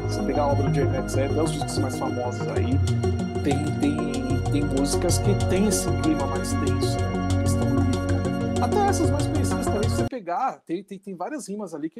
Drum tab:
HH |----------------|xxxxxxxxxxxxxxxx|xxxxxxxxxxxxxxxx|xxxxxxxxxxxxxxxx|
T1 |----------------|-o----o----o----|o----o----o----o|----o----o----o-|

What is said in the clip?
Você pegar a obra do J-Max, até os discos mais famosos aí, tem, tem, tem músicas que tem esse clima mais denso, né? Na questão lírica, né? Até essas mais conhecidas também, se você pegar, tem, tem, tem várias rimas ali que